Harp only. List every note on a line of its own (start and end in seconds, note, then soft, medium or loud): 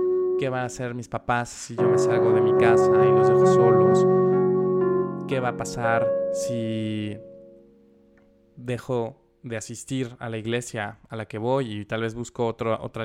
0.00 0.59 F#2 soft
0.00 0.59 G#3 soft
0.00 0.61 A#3 soft
0.00 0.62 C#4 soft
0.00 0.63 F#4 soft
1.78 5.68 F#1 soft
2.16 6.06 C#2 soft
2.57 6.47 F#2 soft
2.98 6.88 C#3 soft
3.41 7.11 F#3 soft
3.86 7.09 A#3 soft
4.32 7.56 C#4 soft
4.81 8.04 F4 soft
5.31 8.55 A#4 soft
5.83 8.71 C#5 soft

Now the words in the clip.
qué van a hacer mis papás si yo me salgo de mi casa y los dejo solos, qué va a pasar si dejo de asistir a la iglesia a la que voy y tal vez busco otra